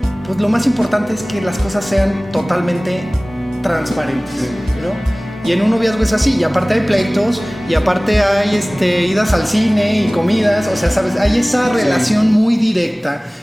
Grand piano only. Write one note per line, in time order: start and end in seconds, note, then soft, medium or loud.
0.03 3.09 G1 medium
0.03 3.09 G2 medium
0.81 1.56 F#3 soft
0.81 1.57 G3 soft
0.81 1.57 B3 soft
2.36 3.11 D3 soft
2.36 3.11 F#3 soft
2.36 3.11 B3 medium
3.13 6.17 B1 medium
3.13 6.17 B2 medium
3.90 4.65 A3 soft
3.90 4.65 B3 soft
3.90 4.65 D4 soft
5.43 6.19 A3 soft
5.43 6.19 B3 soft
5.43 6.19 D4 medium
6.21 9.26 G1 medium
6.21 9.26 G2 medium
6.98 7.73 F#3 soft
6.98 7.74 G3 soft
6.98 7.74 B3 soft
8.52 9.28 D3 soft
8.52 9.27 F#3 medium
8.52 9.28 B3 medium
9.29 12.37 G1 medium
9.29 12.37 G2 medium
10.07 10.83 E3 soft
10.07 10.83 G3 soft
10.07 10.83 D4 soft
11.64 12.37 E3 soft
11.64 12.37 G3 soft
11.64 12.37 D4 soft